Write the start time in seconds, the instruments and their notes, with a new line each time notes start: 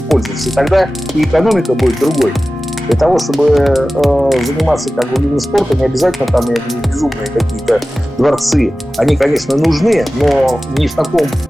Already playing: ambient pad D#3 A#3 C4 F4
0.11 kick, closed hi-hat
0.25 finger snap
0.39 closed hi-hat
0.41 closed hi-hat
0.44 closed hi-hat
0.46 closed hi-hat
0.49 closed hi-hat
0.51 closed hi-hat
0.53 closed hi-hat
0.67 finger snap, kick, closed hi-hat
0.95 closed hi-hat
0.99 closed hi-hat
1.02 closed hi-hat
1.06 snare, closed hi-hat
1.09 closed hi-hat
1.23 finger snap, kick
1.51 closed hi-hat
1.65 closed hi-hat
1.79 finger snap, kick, closed hi-hat
1.83 finger snap, closed hi-hat
1.86 finger snap, closed hi-hat
1.90 finger snap, closed hi-hat
1.93 finger snap, shaker
1.97 finger snap, shaker
2.00 finger snap, shaker
2.04 finger snap, closed hi-hat, shaker
2.11 closed hi-hat
2.15 closed hi-hat
2.18 finger snap, closed hi-hat
2.22 closed hi-hat, shaker
2.35 kick, closed hi-hat
2.39 closed hi-hat
2.43 closed hi-hat
2.46 closed hi-hat
2.63 closed hi-hat
2.68 closed hi-hat
2.73 closed hi-hat
2.78 finger snap, closed hi-hat
2.92 kick, closed hi-hat
3.20 closed hi-hat
3.34 snare, closed hi-hat
3.48 kick
3.57 kick
3.66 kick
3.76 closed hi-hat
3.90 closed hi-hat
4.04 kick, closed hi-hat
4.32 finger snap, closed hi-hat
4.34 finger snap
4.36 finger snap
4.39 finger snap
4.41 finger snap
4.43 ambient pad C#3 G#4, finger snap, closed hi-hat, shaker
4.60 finger snap, kick, closed hi-hat
4.88 closed hi-hat
5.02 finger snap, closed hi-hat
5.16 kick, closed hi-hat
5.44 closed hi-hat
5.58 finger snap, snare, closed hi-hat
5.72 kick
6.00 closed hi-hat, shaker
6.14 finger snap, closed hi-hat
6.28 kick, closed hi-hat
6.37 closed hi-hat
6.42 shaker
6.47 closed hi-hat
6.56 finger snap
6.70 closed hi-hat, shaker
6.84 kick, closed hi-hat
7.12 finger snap
7.26 closed hi-hat
7.40 kick, closed hi-hat
7.49 closed hi-hat
7.59 closed hi-hat
7.68 finger snap, closed hi-hat
7.82 snare, closed hi-hat
7.85 closed hi-hat
7.87 closed hi-hat
7.89 closed hi-hat
7.92 closed hi-hat
7.94 kick, closed hi-hat
8.38 closed hi-hat
8.52 kick
8.80 closed hi-hat
8.94 ambient pad D#3 A#3 C4 F4, closed hi-hat, shaker
9.08 kick, closed hi-hat
9.22 finger snap
9.36 closed hi-hat
9.50 closed hi-hat
9.64 finger snap, kick, closed hi-hat
9.92 closed hi-hat
10.06 snare, closed hi-hat
10.21 finger snap, kick
10.24 finger snap
10.28 finger snap
10.31 finger snap
10.49 shaker
10.63 closed hi-hat
10.77 finger snap, kick, closed hi-hat
10.91 shaker
11.05 closed hi-hat
11.19 finger snap, closed hi-hat, shaker
11.23 shaker
11.28 shaker
11.33 kick, closed hi-hat, shaker
11.36 closed hi-hat, shaker
11.40 closed hi-hat, shaker